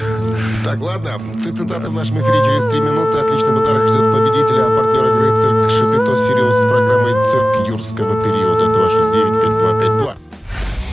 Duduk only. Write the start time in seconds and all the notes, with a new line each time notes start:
Already playing: A4
2.19 C5
2.58 B4
2.70 A4
6.00 B4
7.16 C5
7.98 A4
10.03 G4